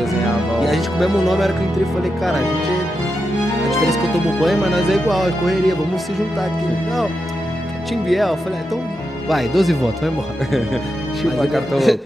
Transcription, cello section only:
0.04 F#3
0.23 G#3
0.41 E3
0.58 F#3
0.77 E3
2.23 D#3
2.96 F3
3.13 F#3
3.32 G#3
3.50 A#3
3.69 C4
3.87 A#3
4.06 G#3
4.42 D#3
5.16 F3
5.92 E3
8.19 E3
8.98 F3
10.11 G#3
10.48 D#3
11.57 F3

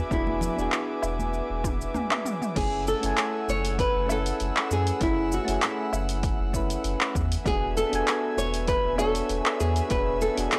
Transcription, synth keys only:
Already playing: B3 D4 F#4 G#4
0.10 B3 D4 F#4 G#4
0.56 B3 D4 F#4
0.61 G#4
2.55 A3 C#4 E4 G#4
3.00 A3 C#4 E4
3.06 G#5
4.07 A3 C#4 E4
4.12 B4
5.00 A3 C#4 E4 G#4
5.45 A3 C#4 E4
5.51 G#4
6.53 A3 C#4 E4 B4
7.44 B3 D4 F#4 G#4
7.90 B3 D4 F#4
7.95 G#5
8.96 B3 D4 F#4
9.01 C#5
9.89 B3 D4 F#4 G#4
10.35 B3 D4 F#4
10.40 G#4

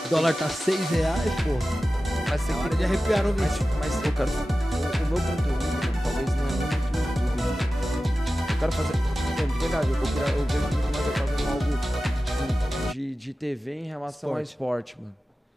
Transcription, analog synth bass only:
0.16 F#1
0.27 A1
0.72 B1
1.16 E2
1.60 E2
1.94 E1
2.05 D2
2.49 E1
2.94 D2
3.38 D2
3.72 D1
3.83 C2
4.27 D1
4.72 E2
5.16 E2
5.49 E1
5.60 D2
6.05 E1
6.49 B1
6.94 B1
7.27 F#1
7.38 B1
7.83 B1
8.27 E2
8.72 E2
9.05 E1
9.16 D2
9.60 E1
10.05 D2
10.49 D2
10.83 D1
10.94 C2
11.38 D1
11.83 B1
12.27 B1
12.61 F#1
12.72 A1

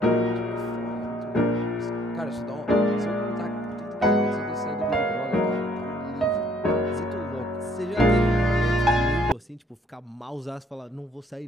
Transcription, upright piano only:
Already playing: G#4 D#5
0.02 A#1 A#2 F#3 D#4 A#4
1.35 A#1 A#2 F3 D4 A#4
2.68 A#1 A#2 G#3 D4 F4 G#4 A#4 D5
4.01 G#1 G#2 F#3 B3 G#4 B4 D#5 F#5
4.81 D#5
4.92 A#4 C#5 F5
5.32 F#1 F#2 F#3 D#4 A#4
6.21 D#5
6.64 F#1 F#2 F#3 D#4 C#5
6.68 A#4 C#5
7.97 A#1 A#2 G#3 D4 G#4 A#4 D5 F5
8.87 G#5
9.29 G#3

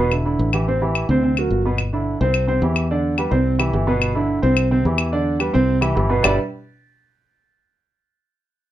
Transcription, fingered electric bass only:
Already playing: E1
0.39 A1
1.09 D2
1.50 G1
2.21 C2
2.62 E2
3.32 C2
3.73 G1
4.43 C2
4.85 E2
5.55 C2
5.97 G1
6.24 G1

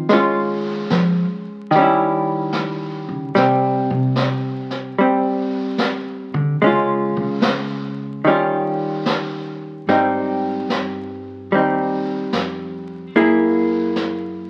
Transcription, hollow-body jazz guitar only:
Already playing: C4 D#4
0.09 G#3 C#4
0.14 F4
1.71 D#3
1.76 G3 C#4
1.82 E4
3.35 G3 C4
4.98 G3 C4
6.62 G#3 C#4
6.66 F4
8.24 D#3 G3 C#4
8.30 F4
9.89 G3 C4 D#4
11.52 G3 C4 D#4
13.16 A#3 E4 G#4

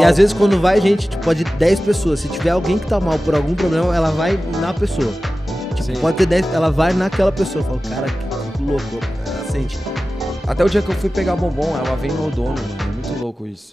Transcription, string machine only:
Already playing: A3 A4 G5
1.69 D4 C5 G5
3.82 E4 B4 G5
5.48 D4 B4 A5
7.37 A3 A4 G5
9.26 D4 C5
11.38 E4 B4
13.03 D4 A5

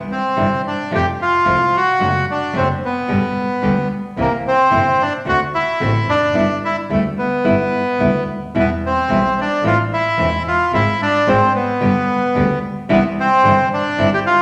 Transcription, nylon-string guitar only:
0.36 C3 E3 G3 D4 E4
0.91 C3 F3 A3 C4 F4
1.45 C3 F3 A3 C4 F4
2.00 C3 F#3 A3 D4 F#4
2.53 C3 F#3 A3 D4 F#4
3.08 B2 D3 G3 B3 G4
3.62 B2 D3 G3 B3 G4
4.17 C3 E3 A#3 C4 E4
4.70 C3 E3 A#3 C4 E4
5.25 D3 A3 C4 F#4
5.80 D3 A3 C4 F#4
6.34 G3 B3 E4
6.90 G3 B3 E4
7.44 G3 B3 E4
7.99 G3 B3 E4
8.55 B2 E3 G3 B3 E4
9.09 B2 E3 G3 B3 E4
9.64 E3 A3 C4 E4
10.17 E3 A3 C4 E4
10.73 G#3 C4 F4
11.27 G#3 C4 F4
11.81 D3 G3 B3 G4
12.35 D3 G3 B3 G4
12.89 C3 E3 G3 D4 E4
13.43 C3 E3 G3 D4 E4
13.98 G3 C4 E4

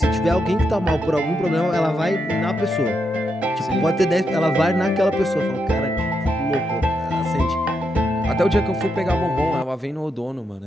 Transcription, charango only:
0.03 E4 A4 C5 E5 A5
0.31 E4 A4 E5 A5
0.45 E4 A4 A5
0.59 E4 A4 E5 A5
0.88 E4 A4 E5 A5
1.02 E4 A4 A5
1.17 A4 D5 F5
1.45 A4 D5 F5
1.59 D5 F5
1.73 A4 D5 F5
2.01 A4 D5 F5
2.14 D5 F5
2.29 A4 D5 F5
2.57 A4 D5 F5
2.71 D5 F5
2.85 A4 D5 F5
3.13 A4 D5 F5
3.28 D5 F5
3.42 E4 G4 C5 E5 G5
3.70 E4 C5 E5 G5
3.85 E4 C5 G5
3.98 E4 C5 E5 G5
4.27 E4 C5 E5 G5
4.41 E4 C5 G5
4.54 E4 G4 C5 E5 G5
4.83 E4 C5 E5 G5
4.97 E4 C5 G5
5.12 E4 C5 E5 G5
5.39 E4 C5 E5 G5
5.55 E4 C5 G5
5.69 E4 A4 C5 E5 A5
5.97 E4 C5 E5 A5
6.12 E4 C5 A5
6.26 E4 C5 E5 A5
6.54 E4 C5 E5 A5
6.69 E4 C5 A5
6.83 E4 A4 C5 E5 A5
7.11 E4 C5 E5 A5
7.25 E4 C5 A5
7.39 E4 C5 E5 A5
7.67 E4 C5 E5 A5
7.81 E4 C5 A5
7.95 E4 A4 C5 E5 A5
8.24 E4 C5 E5 A5
8.37 E4 C5 A5
8.52 E4 C5 E5 A5
8.81 E4 C5 E5 A5
8.96 E4 C5 A5
9.09 E4 A4 C5 E5 A5
9.36 E4 C5 E5 A5
9.52 E4 C5 A5

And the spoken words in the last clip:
Se tiver alguém que tá mal por algum problema, ela vai na pessoa. Tipo, Sim. pode ter 10, ela vai naquela pessoa. Fala, cara, que, que louco. Ela sente. Até o dia que eu fui pegar bombom, ela vem no dono, mano.